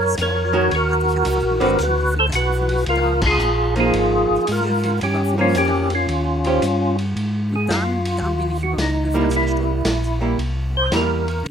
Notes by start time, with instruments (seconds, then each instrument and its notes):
Already playing: tonewheel organ F#2 A#4 C#5
0.17 tonewheel organ F2 A#4, hi-hat pedal, ride
0.22 tonewheel organ C#5
0.53 hollow-body jazz guitar D#3 C#4 F#4 A#4
0.71 tonewheel organ D#2 F#4, ride
0.76 tonewheel organ A#4
1.25 tonewheel organ C#2, hi-hat pedal, ride
1.42 tonewheel organ A#1
1.60 tonewheel organ F#1, hollow-body jazz guitar D3 C4 F#4 B4, ride
1.78 tonewheel organ D2, ride
1.83 tonewheel organ F#4 B4
2.19 tonewheel organ A4 C5
2.32 tonewheel organ B1 F#4, hi-hat pedal, ride
2.36 tonewheel organ B4
2.69 ride
2.86 tonewheel organ C#2 F4 A#4, ride
3.21 kick, crash
3.26 tonewheel organ F4 G#4
3.39 tonewheel organ A#1, hi-hat pedal
3.76 hollow-body jazz guitar F3 A#3 D#4, ride
3.80 tonewheel organ F4 G#4
3.93 tonewheel organ G#1, ride
4.30 tonewheel organ G#1
4.47 tonewheel organ G#2, hi-hat pedal, ride
4.51 tonewheel organ F4 A#4
4.83 ride
5.01 tonewheel organ G2 C#4 G4, ride
5.38 hollow-body jazz guitar F3 A#3 C#4, tonewheel organ C#4 F4
5.54 tonewheel organ F2 C#4 G4, hi-hat pedal, ride
5.90 ride
5.95 tonewheel organ C#4 F4
6.07 tonewheel organ D#2, ride
6.44 hollow-body jazz guitar D#3 C#4 G4 C5, ride
6.62 tonewheel organ G2, hi-hat pedal, ride
6.99 ride
7.16 tonewheel organ G#2, ride
7.56 tonewheel organ G#4
7.69 tonewheel organ F#2, snare, hi-hat pedal, ride
7.74 tonewheel organ F4
8.05 ride
8.22 tonewheel organ D#2
8.63 tonewheel organ F#4
8.77 tonewheel organ C#2, snare, hi-hat pedal, ride
8.82 tonewheel organ D#4
9.14 hollow-body jazz guitar G3 A#3 E4
9.29 tonewheel organ C2, ride
9.37 tonewheel organ E4
9.84 tonewheel organ A#1, snare, hi-hat pedal, ride
10.21 hollow-body jazz guitar G3 A#3 E4
10.38 tonewheel organ C2, ride
10.77 tonewheel organ C5
10.91 tonewheel organ E2, hollow-body jazz guitar G3 A#3 E4, snare, hi-hat pedal, ride
10.97 tonewheel organ A#4
11.28 ride